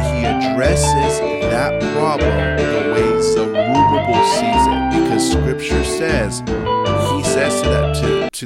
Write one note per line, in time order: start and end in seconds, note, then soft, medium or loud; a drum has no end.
0.00 0.27 D2 medium
0.00 0.23 B2 medium
0.05 0.24 D5 medium
0.24 0.62 C3 medium
0.24 0.43 G5 loud
0.44 0.63 E5 medium
0.44 muted upright bass stroke medium
0.63 1.05 D2 medium
0.63 1.01 D3 loud
0.63 0.82 D5 loud
0.84 1.02 A5 loud
1.02 1.21 D3 medium
1.02 1.21 A3 loud
1.02 1.22 D4 loud
1.02 1.20 F#4 loud
1.02 1.23 E5 medium
1.21 1.42 D4 medium
1.21 1.41 F#4 medium
1.21 1.40 D5 loud
1.21 muted upright bass stroke medium
1.41 1.83 A1 medium
1.41 2.16 A2 medium
1.41 1.79 D5 loud
1.80 1.99 D3 medium
1.80 2.00 A3 medium
1.80 2.00 D4 loud
1.80 1.98 F#4 loud
1.99 2.19 D4 medium
1.99 2.18 F#4 medium
1.99 muted upright bass stroke medium
2.18 2.61 D2 loud
2.18 2.56 D3 loud
2.18 2.37 C5 medium
2.18 2.38 E5 loud
2.38 2.57 C5 medium
2.38 2.58 E5 loud
2.57 2.77 D3 medium
2.57 2.77 A3 loud
2.57 2.77 D4 loud
2.57 2.76 F#4 loud
2.57 2.75 A4 medium
2.57 2.75 D5 loud
2.76 2.98 D4 medium
2.76 2.96 F#4 medium
2.76 2.95 A4 medium
2.76 2.96 D5 medium
2.76 muted upright bass stroke medium
2.96 3.38 A1 medium
2.96 3.34 B2 loud
2.96 3.35 A4 loud
3.36 3.73 A2 loud
3.55 3.74 F5 loud
3.55 muted upright bass stroke medium
3.75 4.17 G1 loud
3.75 4.49 G2 loud
3.75 3.94 A#5 loud
3.94 4.13 F5 loud
4.13 4.32 D3 medium
4.13 4.33 G3 loud
4.13 4.33 B3 loud
4.13 4.32 G4 loud
4.13 4.33 A#5 medium
4.32 4.53 B3 medium
4.32 4.52 G4 medium
4.32 4.51 F5 loud
4.32 muted upright bass stroke medium
4.52 4.94 C2 medium
4.52 5.27 C3 loud
4.52 4.71 A#5 loud
4.72 5.29 G5 loud
4.91 5.10 E3 loud
4.91 5.10 G3 medium
4.91 5.11 C4 medium
4.91 5.10 E4 loud
5.11 5.31 C4 medium
5.11 5.30 E4 medium
5.11 muted upright bass stroke medium
5.31 5.45 D2 loud
5.31 5.68 D3 loud
5.51 muted upright bass stroke medium
5.69 5.86 C2 medium
5.69 5.88 D3 medium
5.69 5.88 A3 loud
5.69 5.89 D4 loud
5.69 5.88 F#4 loud
5.89 6.09 D4 medium
5.89 6.08 F#4 medium
5.89 muted upright bass stroke medium
6.09 6.25 B1 medium
6.09 6.45 B2 loud
6.28 muted upright bass stroke medium
6.47 6.64 A1 medium
6.47 6.84 A2 medium
6.66 6.84 B4 medium
6.66 muted upright bass stroke medium
6.85 7.27 G1 loud
6.85 7.60 G2 loud
6.85 7.05 D5 medium
7.05 7.11 B4 medium
7.24 7.43 D3 medium
7.24 7.44 G3 medium
7.24 7.44 B3 loud
7.24 7.42 G4 loud
7.24 7.44 E5 loud
7.43 7.64 B3 soft
7.43 7.62 G4 medium
7.43 7.62 D5 medium
7.43 muted upright bass stroke medium
7.64 8.05 D2 medium
7.64 8.01 D3 loud
7.64 7.83 D5 loud
7.83 8.03 E5 medium
8.02 8.21 D3 medium
8.02 8.21 G3 loud
8.02 8.22 B3 medium
8.02 8.20 G4 loud
8.02 8.21 D5 loud
8.21 8.29 B3 medium
8.21 8.29 G4 medium
8.21 8.29 E5 medium
8.21 muted upright bass stroke medium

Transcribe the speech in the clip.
he addresses that problem the way Zerubbabel sees it, because scripture says, he says to that to to